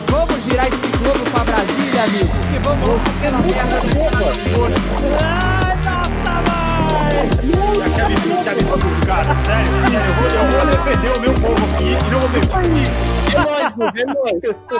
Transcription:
0.00 0.49 F2 medium
0.00 0.49 D#3 medium
0.00 0.49 G#3 medium
0.00 riser medium
0.09 kick loud
0.09 snare medium
0.09 closed hi-hat medium
0.30 snare medium
0.30 closed hi-hat medium
0.51 1.78 A#2 medium
0.51 1.77 G3 medium
0.51 1.77 D4 medium
0.51 kick loud
0.51 snare medium
0.51 closed hi-hat medium
0.63 snare medium
0.72 snare medium
0.72 closed hi-hat soft
0.84 snare medium
0.94 kick loud
0.94 snare medium
0.94 closed hi-hat medium
1.05 snare medium
1.15 snare loud
1.15 closed hi-hat medium
1.26 snare medium
1.36 kick loud
1.36 snare loud
1.36 closed hi-hat medium
1.36 reverse cymbal medium
1.48 snare medium
1.58 snare loud
1.58 closed hi-hat medium
1.69 snare medium
1.79 snare medium
1.93 snare medium
2.07 snare loud
2.21 2.31 F1 medium
2.21 5.58 G3 medium
2.21 5.58 G#3 medium
2.21 5.58 F4 medium
2.21 kick loud
2.21 closed hi-hat medium
2.21 crash loud
2.21 impact medium
2.33 2.52 F2 loud
2.43 closed hi-hat medium
2.54 3.37 F1 loud
2.64 closed hi-hat medium
2.85 open hi-hat medium
3.06 snare loud
3.06 closed hi-hat medium
3.28 closed hi-hat medium
3.39 4.01 F1 loud
3.49 closed hi-hat medium
3.70 open hi-hat loud
3.92 kick loud
3.92 closed hi-hat medium
4.13 kick loud
4.13 closed hi-hat medium
4.34 closed hi-hat medium
4.46 4.75 F2 loud
4.55 kick medium
4.55 open hi-hat medium
4.77 5.18 G1 loud
4.77 snare loud
4.77 closed hi-hat medium
4.98 closed hi-hat medium
5.19 5.60 G#1 medium
5.19 closed hi-hat medium
5.41 open hi-hat loud
5.62 5.71 D#1 loud
5.62 8.99 D#3 medium
5.62 8.99 A#3 medium
5.62 12.39 G4 loud
5.62 kick loud
5.62 closed hi-hat medium
5.73 5.93 D#2 medium
5.83 closed hi-hat medium
5.95 6.78 D#1 medium
6.04 closed hi-hat medium
6.26 open hi-hat medium
6.47 snare loud
6.47 closed hi-hat medium
6.68 closed hi-hat medium
6.80 7.42 D#1 loud
6.89 closed hi-hat medium
7.11 open hi-hat medium
7.32 kick loud
7.32 closed hi-hat medium
7.53 kick loud
7.53 closed hi-hat medium
7.75 closed hi-hat medium
7.86 8.16 D#2 loud
7.96 kick medium
7.96 open hi-hat medium
8.17 snare loud
8.17 closed hi-hat medium
8.38 closed hi-hat medium
8.60 8.79 D#1 loud
8.60 closed hi-hat medium
8.81 9.01 D#2 loud
8.81 open hi-hat medium
9.02 9.12 C2 medium
9.02 12.39 C4 medium
9.02 12.39 D#5 medium
9.02 kick loud
9.02 closed hi-hat medium
9.14 9.33 C2 loud
9.23 closed hi-hat medium
9.35 10.18 C2 loud
9.45 closed hi-hat medium
9.66 open hi-hat medium
9.87 snare loud
9.87 closed hi-hat medium
10.09 closed hi-hat medium
10.20 10.82 C2 loud
10.30 closed hi-hat medium
10.51 open hi-hat medium
10.72 kick loud
10.72 closed hi-hat medium
10.94 kick loud
10.94 closed hi-hat medium
11.15 closed hi-hat medium
11.26 11.56 C2 loud
11.36 kick medium
11.36 open hi-hat medium
11.58 11.99 D2 loud
11.58 snare loud
11.58 closed hi-hat medium
11.79 closed hi-hat soft
12.00 12.41 D#2 medium
12.00 closed hi-hat medium
12.21 open hi-hat medium
12.43 12.52 A#1 loud
12.43 13.44 A#3 medium
12.43 13.44 F4 medium
12.43 13.44 D5 loud
12.43 kick loud
12.43 closed hi-hat medium
12.54 12.74 A#1 medium
12.64 closed hi-hat medium
12.75 13.44 A#1 loud
12.85 closed hi-hat medium
13.07 open hi-hat medium
13.28 snare loud
13.28 closed hi-hat medium

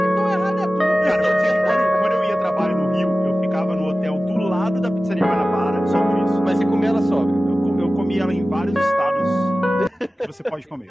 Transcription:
0.00 2.59 F#3 medium
0.00 2.59 A3 medium
0.00 2.60 E4 medium
0.00 5.24 A4 medium
0.00 5.24 B4 medium
0.00 0.83 C#5 medium
0.80 1.22 D#5 loud
1.24 1.42 D#5 loud
1.63 1.69 C5 medium
1.69 2.53 C#5 medium
2.59 4.34 F#3 medium
2.59 4.34 A3 medium
2.59 4.35 E4 medium
4.35 4.75 F#3 soft
4.35 4.75 A3 soft
4.35 4.75 E4 medium
5.20 5.76 F#2 loud
5.20 5.77 A3 medium
5.20 5.77 B3 loud
5.20 5.77 C#4 loud
5.20 5.77 E4 loud
5.20 5.78 G#4 loud
5.91 7.31 F#2 medium
5.91 5.98 G#3 medium
5.91 7.32 B3 medium
5.91 7.32 C#4 medium
5.91 7.33 E4 medium
5.91 7.33 G#4 medium
5.99 7.35 A3 medium
8.76 9.66 C#5 loud
9.19 9.81 G#2 soft
9.19 9.82 F#3 soft
9.19 9.82 B3 medium
9.63 9.87 B4 medium

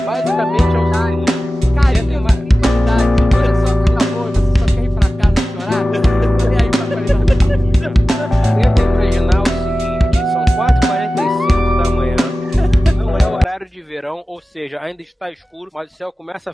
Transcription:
0.00 0.28 E5 medium
0.14 snare soft
0.24 0.55 E3 medium
0.24 0.56 B3 medium
0.24 0.56 F#4 medium
0.24 0.57 G4 medium
0.24 0.57 D5 medium
0.24 0.50 A5 medium
0.24 closed hi-hat medium
0.48 1.15 B5 medium
0.58 1.23 E2 medium
0.58 1.83 E3 medium
0.58 1.83 B3 medium
0.58 1.83 F#4 medium
0.58 1.84 G4 medium
0.58 1.84 D5 medium
0.58 kick medium
0.58 closed hi-hat medium
0.94 closed hi-hat medium
1.28 snare loud
1.28 clap medium
1.28 closed hi-hat medium
1.62 2.26 B1 medium
1.62 closed hi-hat soft
1.83 kick medium
1.83 snare soft
1.95 kick medium
1.95 closed hi-hat medium
2.29 muted fingered electric bass stroke soft
2.29 kick medium
2.29 closed hi-hat medium
2.51 2.63 A1 medium
2.51 kick medium
2.62 3.29 A#1 medium
2.62 2.94 A#2 medium
2.62 2.94 A#3 medium
2.62 2.95 C4 medium
2.62 2.95 G#4 medium
2.62 2.96 D5 medium
2.62 snare medium
2.62 clap medium
2.62 closed hi-hat medium
2.86 snare soft
2.96 3.28 A#2 medium
2.96 3.28 A#3 medium
2.96 3.29 C4 medium
2.96 3.29 G#4 medium
2.96 3.29 D5 medium
2.96 closed hi-hat medium
3.18 kick medium
3.30 3.96 A1 medium
3.30 4.55 A2 medium
3.30 4.55 E3 medium
3.30 4.56 B3 medium
3.30 4.56 F#4 medium
3.30 4.56 G4 medium
3.30 4.57 D5 medium
3.30 kick medium
3.30 closed hi-hat medium
3.66 closed hi-hat medium
3.87 kick medium
4.01 snare loud
4.01 clap medium
4.01 closed hi-hat medium
4.34 4.99 F#1 medium
4.34 closed hi-hat soft
4.55 kick medium
4.55 snare soft
4.68 kick medium
4.68 closed hi-hat medium
5.02 muted fingered electric bass stroke soft
5.02 kick medium
5.02 closed hi-hat medium
5.23 5.35 E1 medium
5.23 kick medium
5.37 snare medium
5.37 clap medium
5.37 closed hi-hat medium
5.59 snare soft
5.69 6.01 A2 medium
5.69 6.01 E3 medium
5.69 6.01 B3 medium
5.69 6.02 F#4 medium
5.69 6.02 G4 medium
5.69 6.02 D5 medium
5.69 closed hi-hat medium
6.03 6.69 A1 medium
6.03 7.28 A2 medium
6.03 7.28 E3 medium
6.03 7.28 B3 medium
6.03 7.29 F#4 medium
6.03 7.29 G4 medium
6.03 7.29 D5 medium
6.03 kick medium
6.03 closed hi-hat medium
6.39 closed hi-hat medium
6.59 kick medium
6.74 snare loud
6.74 clap medium
6.74 closed hi-hat medium
7.07 7.39 G1 medium
7.07 closed hi-hat medium
7.28 kick medium
7.28 snare soft
7.40 7.72 F#1 medium
7.40 kick medium
7.40 closed hi-hat medium
7.74 kick medium
7.74 closed hi-hat medium
7.96 8.08 A1 medium
7.96 kick medium
8.09 8.30 E5 soft
8.09 8.29 A5 medium
8.09 muted fingered electric bass stroke soft
8.09 snare medium
8.09 clap medium
8.09 closed hi-hat medium
8.31 8.43 A1 medium
8.31 8.43 D5 medium
8.31 8.42 G5 medium
8.31 snare soft
8.43 8.75 A2 medium
8.43 8.64 C#5 soft
8.43 8.63 F#5 medium
8.43 closed hi-hat medium
8.63 8.97 B4 soft
8.63 8.97 E5 medium
8.63 kick medium
8.75 9.97 E1 medium
8.75 10.00 E3 medium
8.75 10.01 B3 medium
8.75 10.01 F#4 medium
8.75 10.02 G4 medium
8.75 10.02 D5 medium
8.75 kick medium
8.75 closed hi-hat medium
9.12 closed hi-hat medium
9.32 kick medium
9.46 10.10 E5 medium
9.46 snare loud
9.46 clap medium
9.46 closed hi-hat medium
9.80 closed hi-hat soft
10.01 kick medium
10.13 11.19 F#5 medium
10.13 kick medium
10.13 closed hi-hat medium
10.47 muted fingered electric bass stroke soft
10.47 kick medium
10.47 closed hi-hat medium
10.69 10.81 B1 medium
10.69 kick medium
10.83 snare medium
10.83 clap medium
10.83 closed hi-hat medium
11.14 11.46 E3 medium
11.14 11.46 B3 medium
11.14 11.47 F#4 soft
11.14 11.47 G4 medium
11.14 11.48 D5 medium
11.14 11.38 B5 medium
11.14 closed hi-hat medium
11.39 12.02 D6 medium
11.48 12.14 E1 medium
11.48 12.73 E3 medium
11.48 12.74 B3 medium
11.48 12.74 F#4 medium
11.48 12.75 G4 medium
11.48 12.75 D5 medium
11.48 kick medium
11.48 closed hi-hat medium
11.85 closed hi-hat medium
12.19 snare loud
12.19 clap medium
12.19 closed hi-hat medium
12.52 13.17 G1 medium
12.52 closed hi-hat soft
12.73 kick medium
12.86 kick medium
12.86 closed hi-hat medium
13.08 13.20 B4 soft
13.08 13.20 E5 medium
13.20 13.41 C#5 medium
13.20 13.41 F#5 medium
13.20 muted fingered electric bass stroke soft
13.20 kick medium
13.20 closed hi-hat medium

